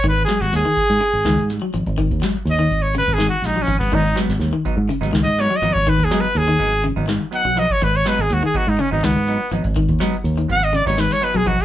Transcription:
<<
  \new Staff \with { instrumentName = "Trumpet" } { \time 4/4 \key gis \dorian \tempo 4 = 123 \tuplet 3/2 { b'8 gis'8 fis'8 } gis'2 r4 | r4 \tuplet 3/2 { dis''4 cis''8 b'8 gis'8 fis'8 dis'8 cis'8 b8 } | dis'8 r4. \tuplet 3/2 { r4 dis''8 cis''8 dis''8 cis''8 } | \tuplet 3/2 { b'8 gis'8 b'8 } gis'4 r4 fis''8 dis''16 cis''16 |
b'16 cis''16 b'16 gis'16 fis'16 gis'16 fis'16 dis'16 cis'16 dis'16 b4 r8 | r4. fis''16 dis''16 d''16 cis''16 b'16 cis''16 b'16 gis'16 fis'16 r16 | }
  \new Staff \with { instrumentName = "Clean electric guitar" } { \time 4/4 \key gis \dorian r1 | r1 | <fis b dis'>16 r16 <fis b>16 r8. <fis b dis'>16 r8 <fis b dis'>16 r8 <fis b dis'>16 r16 <fis b dis'>16 r16 | r8 <fis b dis'>16 r8. <fis b dis'>16 r8 <fis b dis'>16 r8 <fis b dis'>16 r16 <fis b dis'>16 r16 |
r8 <fis b dis'>16 r8. <fis b dis'>16 r8 <fis b dis'>16 r8 <fis b dis'>16 r16 <fis b dis'>16 r16 | r8 <fis b dis'>16 r8. <fis b>16 r8 <fis b dis'>16 r8 <fis b dis'>16 r16 <fis b dis'>16 r16 | }
  \new Staff \with { instrumentName = "Clean electric guitar" } { \clef bass \time 4/4 \key gis \dorian dis8 fis8 r16 dis8 r8. dis8 r16 fis16 eis8 | dis8 fis8 r16 dis8 r16 cis8 dis8 r16 fis16 eis8 | dis8 fis8 r16 dis8 r16 cis8 dis8 r16 fis16 eis8 | dis8 fis8 r16 dis8 r16 cis8 dis8 r16 fis16 eis8 |
r4 r16 dis8 r16 cis8 dis8 r8 eis8 | dis8 fis8 r16 dis8 r16 cis8 dis8 r16 fis16 eis8 | }
  \new Staff \with { instrumentName = "Fingered electric bass" } { \clef bass \time 4/4 \key gis \dorian gis,,8 r16 gis,,16 dis,16 r8 gis,16 r16 gis,,16 cis,16 gis,8 r16 gis,,16 gis,,16~ | gis,,16 dis,16 r8 dis,8 gis,,8. gis,,8 r16 ais,,8 gis,,8 | gis,,8 r16 gis,,16 dis,16 r8 gis,16 r16 gis,,16 cis,16 gis,8 r16 gis,,16 gis,,16~ | gis,,16 dis,16 r8 dis,8 gis,,8. gis,,8 r8 b,,8 r16 |
gis,,8 r16 gis,,16 dis,16 r8 gis,16 r16 gis,,16 cis,16 gis,8 r16 gis,,16 gis,,16~ | gis,,16 dis,16 r8 dis,8 gis,,8. gis,,8 r8 b,,8 r16 | }
  \new DrumStaff \with { instrumentName = "Drums" } \drummode { \time 4/4 <hh bd>16 hh16 <hh sn>16 <hh sn>16 <hh sn>8 <hh bd>16 sn16 hh8 <hh sn>16 hh16 <hh sn>8 hh16 <hh bd>16 | <hh bd>16 <hh bd>16 <hh sn>16 hh16 hh16 hh16 <hh bd>16 hh16 hh16 bd16 <hh sn>8 <hh sn>8 <hh bd>16 <bd sn>16 | <hh bd>16 hh16 <hh sn>16 <hh sn>16 <hh sn>8 <hh bd>8 hh16 sn16 <hh sn>16 hh16 <hh sn>8 hh16 <hh bd>16 | <hh bd>16 hh16 <hh sn>16 hh16 hh16 hh16 <hh bd>16 hh16 hh8 <hh sn>8 hh8 hh16 bd16 |
<hh bd>16 hh16 <hh sn>16 hh16 <hh sn>8 <hh bd>8 hh8 <hh sn>16 hh16 hh8 hh16 <hh bd>16 | <hh bd>16 <hh bd>16 <hh sn>16 hh16 hh16 hh16 <hh bd>16 hh16 hh16 <bd sn>16 <hh sn>16 sn16 hh8 <hh bd>16 bd16 | }
>>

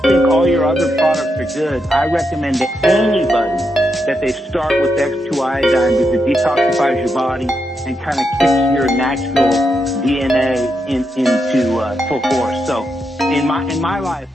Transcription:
\new Staff \with { instrumentName = "Handbells" } { \time 3/4 \key des \lydian \tempo 4 = 64 << { c''8. des''16 ees''4 f''8. g''16 | ees''8 f''8 ees''4 des''4 | \key bes \dorian c''8. ees''16 f''4 g''8. aes''16 | f''8 g''8 f''4 ees''4 |
ees''8. g''16 aes''4 bes''4 | } \\ { <des' aes' des''>2. | <f' aes' des''>2 <f' aes'>4 | <f' aes'>4 <f' aes' c''>2 | <des' bes' des''>4 <des' bes' des''>2 |
<c' c''>4 <c' c'' ees''>4 <des' bes' f''>4 | } >> }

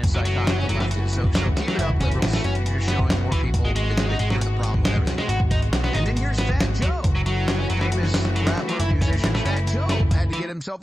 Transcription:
<<
  \new Staff \with { instrumentName = "String section" } { \time 4/4 \key fis \dorian \tempo 4 = 137 << { fis'1~ | fis'1~ | fis'1~ | fis'1 |
fis'1 | e'1 | } \\ { <e a>1~ | <e a>1 | <b, gis>1~ | <b, gis>1 |
<e a>1~ | <e a>1 | } >> }
  \new Staff \with { instrumentName = "Overdriven electric guitar" } { \clef bass \time 4/4 \key fis \dorian r16 fis16 fis8. cis'16 fis16 e16 r4 fis16 r8 fis16 | e'16 r16 cis'16 r8 a16 cis'16 r8. b16 r8. e16 r16 | r16 gis16 gis8. dis'16 gis16 fis16 r4 gis16 r8 gis16 | fis'16 r16 dis'16 r8 b16 dis'16 r8. b16 r8. fis16 r16 |
r16 fis16 fis8. cis'16 fis16 e16 r4 fis16 r8 fis16 | e'16 r16 cis'16 r8 a16 cis'16 r8. a16 r8. e16 r16 | }
  \new Staff \with { instrumentName = "Picked electric bass" } { \clef bass \time 4/4 \key fis \dorian fis,,4~ fis,,16 r16 fis,,4.~ fis,,16 r8. | fis,,8. r16 a,,16 r16 fis,,4.~ fis,,16 r8 a,,16 | gis,,4~ gis,,16 r16 gis,,4.~ gis,,16 r8. | gis,,8. r16 b,,16 r16 gis,,4.~ gis,,16 r8. |
fis,,4~ fis,,16 r16 fis,,4.~ fis,,16 r8. | fis,,8. r16 a,,16 r16 fis,,4.~ fis,,16 r8. | }
  \new DrumStaff \with { instrumentName = "Drums" } \drummode { \time 4/4 <hh bd>8 hh8 <hh sn>8 hh16 sn16 hh8 hh16 bd16 <hh sn>16 bd16 <hh sn>16 sn16 | hh16 bd16 <hh bd>16 hh16 <hh sn>16 sn16 hh16 hh16 hh8 <hh sn>16 bd16 <hh sn>8 <hh bd>8 | <hh bd>8 hh8 <hh sn>8 hh16 sn16 hh8 hh16 bd16 <hh sn>16 bd16 <hh sn>16 sn16 | hh16 bd16 <hh bd>16 hh16 <hh sn>16 sn16 hh16 hh16 hh8 <hh sn>16 bd16 <hh sn>8 <hh bd>8 |
<hh bd>8 hh8 <hh sn>8 hh16 sn16 hh16 sn16 <hh sn>16 sn16 hh16 <hh sn>16 sn16 hh16 | hh16 bd16 <hh bd>16 hh16 <hh sn>16 sn16 hh16 hh16 hh8 <hh sn>16 bd16 <hh bd>8 hh8 | }
>>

